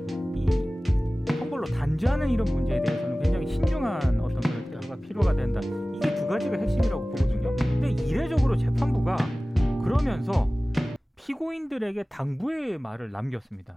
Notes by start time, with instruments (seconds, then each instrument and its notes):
Already playing: tine electric piano F3 C4 D#4 A#4 C5, felt piano A#4
0.07 tine electric piano F3 C4 D#4, closed hi-hat
0.12 tine electric piano F4
0.34 upright bass G1
0.48 felt piano A4, kick, closed hi-hat
0.85 upright bass A1, kick, closed hi-hat
1.27 felt piano A#4, finger snap, snare, closed hi-hat
1.66 upright bass A#1, closed hi-hat
2.05 upright bass F1, tine electric piano F3 C4 D#4, felt piano C5, kick, closed hi-hat
2.10 tine electric piano C5
2.44 tine electric piano F3 C4 D#4, closed hi-hat
2.50 tine electric piano F4
2.71 felt piano D5
2.86 finger snap, snare, closed hi-hat
3.23 tine electric piano F3 C4 D#4, felt piano A#4, kick, closed hi-hat
3.29 tine electric piano F4
3.35 tine electric piano G4
3.50 upright bass G1
3.63 felt piano C5, kick, closed hi-hat
4.01 upright bass A1, kick, closed hi-hat
4.42 finger snap, snare, closed hi-hat
4.82 closed hi-hat
5.17 tine electric piano G3, felt piano A4
5.22 upright bass G1, tine electric piano D4 F4, felt piano A#4, kick, closed hi-hat
5.26 tine electric piano A#4
5.60 tine electric piano G3 D4 F4, closed hi-hat
5.65 tine electric piano A4
5.72 tine electric piano A#4
6.01 felt piano D5, finger snap, snare, closed hi-hat
6.38 tine electric piano G3 D4 F4, closed hi-hat
6.44 tine electric piano C5
6.66 upright bass A1
6.79 felt piano C5, kick, closed hi-hat
7.17 upright bass A#1, kick, closed hi-hat
7.45 felt piano B4
7.56 upright bass B1, tine electric piano B2 B3 D#4, closed hi-hat
7.61 tine electric piano F#4, finger snap, snare
7.69 tine electric piano G#4
7.98 upright bass F#1, felt piano A#4, closed hi-hat
8.36 upright bass A#1, tine electric piano A#2 A#3 D4, kick, closed hi-hat
8.42 tine electric piano G4
8.75 tine electric piano A#2 A#3 D4, closed hi-hat
8.81 tine electric piano G4
9.18 finger snap, snare, closed hi-hat
9.55 tine electric piano A#2 A#3 D4, kick, snare, closed hi-hat
9.61 tine electric piano G4
9.82 upright bass C2
9.95 kick, closed hi-hat
10.33 upright bass A#1, kick, closed hi-hat
10.75 tine electric piano F4 D5, finger snap, snare, closed hi-hat